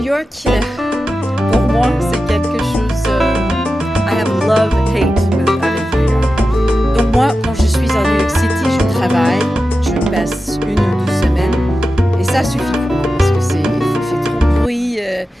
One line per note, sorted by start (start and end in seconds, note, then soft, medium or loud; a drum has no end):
0.46 0.58 G1 medium
0.46 0.54 B3 medium
0.46 0.56 F4 medium
0.46 0.56 G4 medium
0.46 0.56 B4 medium
0.46 low bongo medium
0.46 high timbale medium
0.46 maracas medium
0.61 0.76 B3 medium
0.61 high bongo medium
0.61 high timbale medium
0.61 maracas medium
0.77 1.09 D4 loud
0.77 0.89 E4 medium
0.77 0.89 E5 medium
0.77 0.90 E6 medium
0.92 1.05 B3 medium
0.92 1.05 B4 medium
0.92 1.05 B5 medium
0.92 high bongo medium
0.92 high timbale medium
0.92 maracas medium
1.07 1.50 G2 loud
1.07 1.24 E4 loud
1.07 1.33 E4 medium
1.07 1.33 E5 medium
1.07 1.33 E6 medium
1.07 high bongo soft
1.07 high timbale medium
1.07 maracas soft
1.23 1.39 C4 medium
1.23 high bongo medium
1.23 maracas medium
1.38 1.63 G3 medium
1.38 1.68 D4 medium
1.38 1.63 G4 medium
1.38 1.63 G5 medium
1.38 high bongo soft
1.38 high timbale medium
1.53 2.23 B1 medium
1.53 high bongo soft
1.53 low bongo medium
1.53 high timbale medium
1.53 low timbale medium
1.53 maracas medium
1.68 1.81 D3 medium
1.68 1.81 D4 medium
1.68 1.82 D4 medium
1.68 1.81 D5 medium
1.68 high bongo soft
1.68 maracas soft
1.83 1.96 D3 medium
1.83 2.01 B3 medium
1.83 1.96 D4 medium
1.83 1.97 D5 medium
1.83 high bongo medium
1.83 high timbale medium
1.83 maracas medium
1.99 2.23 F3 medium
1.99 2.16 C4 medium
1.99 2.24 F4 medium
1.99 2.24 F5 medium
2.13 2.75 D4 medium
2.13 high bongo medium
2.13 high timbale medium
2.13 maracas medium
2.28 2.57 E2 loud
2.28 2.54 D4 medium
2.28 2.54 D5 medium
2.28 2.54 D6 medium
2.28 high bongo soft
2.28 high timbale medium
2.28 maracas soft
2.44 high bongo medium
2.44 maracas medium
2.59 2.73 B1 medium
2.59 2.84 B3 medium
2.59 2.84 B4 medium
2.59 2.84 B5 medium
2.59 high bongo soft
2.59 high timbale medium
2.74 3.44 A1 medium
2.74 high bongo soft
2.74 low bongo medium
2.74 maracas medium
2.89 3.14 E3 medium
2.89 3.14 E4 medium
2.89 3.15 E5 medium
2.89 high bongo soft
2.89 high timbale medium
2.89 maracas soft
3.04 3.19 C4 loud
3.04 high bongo medium
3.04 high timbale loud
3.04 maracas medium
3.20 3.32 C4 medium
3.20 3.52 E4 loud
3.20 3.32 C5 medium
3.20 3.32 C6 medium
3.35 3.48 G3 medium
3.35 3.48 G4 medium
3.35 3.48 G5 medium
3.35 high bongo medium
3.35 high timbale medium
3.35 maracas medium
3.49 3.92 E2 loud
3.49 3.75 C4 medium
3.49 3.65 F4 loud
3.49 3.76 C5 medium
3.49 3.76 C6 medium
3.49 high bongo soft
3.49 high timbale medium
3.49 maracas soft
3.65 3.82 D4 medium
3.65 high bongo medium
3.65 maracas medium
3.80 4.05 E3 medium
3.80 4.05 E4 medium
3.80 4.10 E4 loud
3.80 4.06 E5 medium
3.80 high bongo soft
3.80 high timbale medium
3.80 maracas medium
3.95 4.65 G2 medium
3.95 high bongo soft
3.95 low bongo medium
3.95 high timbale medium
3.95 maracas medium
4.11 4.23 A#2 medium
4.11 4.24 A#3 medium
4.11 4.27 E4 medium
4.11 4.24 A#4 medium
4.11 high bongo soft
4.11 maracas soft
4.25 4.39 A#2 medium
4.25 4.39 A#3 medium
4.25 4.40 C4 medium
4.25 4.39 A#4 medium
4.25 high bongo medium
4.25 high timbale medium
4.25 maracas medium
4.41 4.66 D3 medium
4.41 4.48 D4 medium
4.41 4.66 D4 medium
4.41 4.67 D5 medium
4.41 maracas medium
4.56 5.13 E4 medium
4.56 high bongo medium
4.56 high timbale loud
4.56 maracas medium
4.71 4.99 C2 medium
4.71 4.96 A#3 medium
4.71 4.96 A#4 medium
4.71 4.97 A#5 medium
4.71 high bongo soft
4.71 high timbale medium
4.71 maracas soft
4.86 high bongo medium
4.86 maracas medium
5.01 5.16 E2 medium
5.01 5.26 G3 medium
5.01 5.26 G4 medium
5.01 5.27 G5 medium
5.01 high bongo soft
5.01 high timbale medium
5.16 5.87 F2 medium
5.16 high bongo soft
5.16 low bongo medium
5.16 low timbale medium
5.16 maracas medium
5.32 5.57 C3 medium
5.32 5.57 C4 medium
5.32 5.57 C5 medium
5.32 high bongo soft
5.32 low timbale medium
5.32 maracas soft
5.47 5.54 G4 loud
5.47 high bongo medium
5.47 high timbale medium
5.47 maracas medium
5.62 5.75 A3 medium
5.62 5.94 E4 loud
5.62 5.75 A4 medium
5.62 5.75 A5 medium
5.62 maracas medium
5.77 5.90 E3 medium
5.77 5.90 E4 medium
5.77 5.90 E5 medium
5.77 high bongo medium
5.77 high timbale medium
5.77 maracas medium
5.92 6.35 C2 loud
5.92 6.17 A3 medium
5.92 6.09 D4 medium
5.92 6.18 A4 medium
5.92 6.18 A5 medium
5.92 high bongo soft
5.92 high timbale medium
5.92 maracas soft
6.07 6.54 C4 medium
6.07 high bongo medium
6.07 maracas medium
6.22 6.48 C3 medium
6.22 6.48 C4 medium
6.22 6.48 C5 medium
6.22 high bongo soft
6.22 high timbale medium
6.22 maracas medium
6.38 7.08 A1 medium
6.38 high bongo soft
6.38 low bongo medium
6.38 high timbale medium
6.38 low timbale medium
6.38 maracas medium
6.53 6.65 A2 medium
6.53 6.66 A3 medium
6.53 7.14 G4 medium
6.53 6.66 A4 medium
6.53 high bongo soft
6.53 maracas soft
6.68 6.81 A2 medium
6.68 6.81 A3 medium
6.68 6.81 A4 medium
6.68 high bongo medium
6.68 high timbale medium
6.68 maracas medium
6.83 7.08 C#3 medium
6.83 7.08 C#4 medium
6.83 7.09 C#5 medium
6.99 high bongo medium
6.99 high timbale loud
6.99 maracas medium
7.13 7.42 A2 medium
7.13 7.38 A3 medium
7.13 7.38 A4 medium
7.13 7.39 A5 medium
7.13 high bongo soft
7.13 high timbale medium
7.13 maracas soft
7.29 high bongo medium
7.29 maracas medium
7.43 7.58 E2 medium
7.43 7.69 E3 medium
7.43 7.69 E4 medium
7.43 7.69 E5 medium
7.43 high bongo soft
7.43 high timbale medium
7.59 8.29 D2 medium
7.59 high bongo soft
7.59 low bongo medium
7.59 low timbale medium
7.59 maracas medium
7.74 7.99 C3 medium
7.74 7.99 C4 medium
7.74 7.99 C5 medium
7.74 high bongo soft
7.74 high timbale medium
7.74 maracas soft
7.89 8.03 C4 loud
7.89 high bongo medium
7.89 high timbale loud
7.89 maracas medium
8.04 8.17 A3 medium
8.04 8.35 D4 loud
8.04 8.17 A4 medium
8.04 8.17 A5 medium
8.04 maracas medium
8.19 8.32 D3 medium
8.19 8.32 D4 medium
8.19 8.33 D5 medium
8.19 high bongo medium
8.19 high timbale medium
8.19 maracas medium
8.34 8.77 F2 loud
8.34 8.60 A3 medium
8.34 8.66 E4 loud
8.34 8.60 A4 medium
8.34 8.60 A5 medium
8.34 high bongo soft
8.34 high timbale medium
8.34 maracas soft
8.50 high bongo medium
8.50 maracas medium
8.64 8.90 C3 medium
8.64 8.81 C4 medium
8.64 8.90 C4 medium
8.64 8.90 C5 medium
8.64 high bongo soft
8.64 high timbale medium
8.64 maracas medium
8.79 9.50 G2 medium
8.79 8.94 A3 medium
8.79 high bongo soft
8.79 low bongo medium
8.79 high timbale loud
8.79 low timbale medium
8.79 maracas medium
8.94 9.08 B2 medium
8.94 9.97 B3 loud
8.94 9.08 B3 medium
8.94 9.08 B4 medium
8.94 high bongo soft
8.94 maracas soft
9.09 9.23 B2 medium
9.09 9.23 B3 medium
9.09 9.24 B4 medium
9.09 high bongo medium
9.09 high timbale medium
9.09 maracas medium
9.25 9.51 D3 medium
9.25 9.51 D4 medium
9.25 9.51 D5 medium
9.25 maracas medium
9.40 high bongo medium
9.40 high timbale loud
9.40 maracas medium
9.56 9.84 D2 loud
9.56 9.81 B3 medium
9.56 9.81 B4 medium
9.56 9.81 B5 medium
9.56 high bongo soft
9.56 high timbale medium
9.56 maracas soft
9.71 high bongo medium
9.71 maracas medium
9.86 10.00 G#1 medium
9.86 10.11 F3 medium
9.86 10.11 F4 medium
9.86 10.12 F5 medium
9.86 high bongo soft
9.86 high timbale medium
9.96 high timbale medium
10.01 10.72 G1 medium
10.01 high bongo soft
10.01 low bongo medium
10.01 maracas medium
10.06 low timbale medium
10.16 10.29 D3 medium
10.16 10.29 D4 medium
10.16 10.29 D5 medium
10.16 high bongo soft
10.16 low timbale medium
10.16 maracas soft
10.32 high bongo medium
10.32 high timbale medium
10.47 10.72 D3 medium
10.47 10.72 D4 medium
10.47 10.72 F#4 medium
10.62 high bongo medium
10.62 high timbale medium
10.77 11.19 G2 medium
10.77 11.02 B2 medium
10.77 11.02 B3 medium
10.77 10.94 F4 medium
10.77 11.02 B4 medium
10.77 high bongo soft
10.77 high timbale medium
10.92 11.07 F#4 medium
10.92 high bongo medium
11.07 11.32 D3 medium
11.07 11.24 D4 medium
11.07 11.32 D4 medium
11.07 11.33 F#4 medium
11.07 high bongo soft
11.07 high timbale medium
11.22 11.93 C#2 medium
11.22 11.37 B3 medium
11.22 high bongo soft
11.22 low bongo medium
11.22 high timbale medium
11.38 11.50 E3 medium
11.38 11.80 F#3 medium
11.38 11.51 E4 medium
11.38 11.51 G4 medium
11.38 high bongo soft
11.53 11.65 B2 medium
11.53 11.66 B3 medium
11.53 11.66 B4 medium
11.53 high bongo medium
11.53 high timbale medium
11.68 11.93 E3 medium
11.68 11.93 E4 medium
11.68 11.93 G4 medium
11.83 high bongo medium
11.83 high timbale medium
11.98 12.40 F#2 medium
11.98 12.23 A#2 medium
11.98 12.23 A#3 medium
11.98 12.23 A#4 medium
11.98 high bongo soft
11.98 high timbale medium
12.13 high bongo medium
12.28 12.53 C#3 medium
12.28 12.45 B3 medium
12.28 12.53 C#4 medium
12.28 12.53 E4 medium
12.28 high bongo soft
12.28 high timbale loud
12.44 13.14 B1 medium
12.44 12.60 C#4 medium
12.44 high bongo soft
12.44 low bongo medium
12.59 12.84 B2 medium
12.59 12.84 B3 medium
12.59 12.75 D#4 loud
12.59 12.84 B4 medium
12.59 high bongo soft
12.59 high timbale medium
12.74 12.89 D4 medium
12.74 high bongo medium
12.74 high timbale medium
12.89 13.15 D3 medium
12.89 13.15 D4 medium
12.89 13.06 E4 loud
12.89 13.15 F#4 medium
13.04 13.19 F4 medium
13.04 high bongo medium
13.04 high timbale medium
13.19 13.62 F#2 loud
13.19 13.44 B2 medium
13.19 13.44 B3 medium
13.19 13.37 G4 loud
13.19 13.45 B4 medium
13.19 high bongo soft
13.19 high timbale medium
13.35 13.49 F#4 medium
13.35 high bongo medium
13.50 13.75 D3 medium
13.50 13.66 A3 medium
13.50 13.75 D4 medium
13.50 13.75 F#4 medium
13.50 high bongo soft
13.50 high timbale medium
13.64 14.35 A#1 medium
13.64 13.80 D4 medium
13.64 high bongo soft
13.64 low bongo medium
13.64 high timbale loud
13.64 low timbale medium
13.80 13.93 D3 medium
13.80 13.93 D4 medium
13.80 13.93 F4 medium
13.80 13.98 F#4 loud
13.80 high bongo soft
13.95 14.08 A#2 medium
13.95 14.08 A#3 medium
13.95 14.41 F4 medium
13.95 14.08 A#4 medium
13.95 high bongo medium
13.95 high timbale medium
14.11 14.36 D3 medium
14.11 14.36 D4 medium
14.11 14.36 F4 medium
14.26 high bongo medium
14.26 high timbale medium
14.41 14.66 D2 loud
14.41 14.66 A#2 medium
14.41 14.66 A#3 medium
14.41 14.66 D4 medium
14.41 14.66 A#4 medium
14.41 high bongo soft
14.41 high timbale medium
14.56 high bongo medium